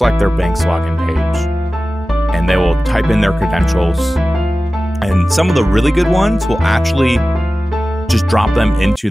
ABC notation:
X:1
M:4/4
L:1/8
Q:1/4=160
K:Am
V:1 name="Grand piano"
[E,Ee]2 [A,Aa] [E,Ee]2 [Ccc'] [E,Ee] [F,Ff]- | [F,Ff] [A,Aa]2 [Ddd'] [A,Aa] [D,Dd]2 [Ccc'] | [E,Ee]2 [A,Aa] [E,Ee]2 [Ccc'] [E,Ee] [F,Ff]- | [F,Ff] [A,Aa]2 [Ddd'] [A,Aa] [D,Dd]2 [Ccc'] |
[E,Ee]2 [A,Aa] [E,Ee]2 [Ccc'] [E,Ee] [F,Ff]- | [F,Ff] [A,Aa]2 [Ddd'] [A,Aa] [D,Dd]2 [Ccc'] |]
V:2 name="Analog synth bass" clef=bass
A,,,3 E,,3 D,,2- | D,,3 A,,,3 A,,,2- | A,,,3 C,,3 D,,2- | D,,3 F,,3 A,,,2- |
A,,,3 E,,3 D,,2- | D,,3 F,,2 B,,, A,,,2 |]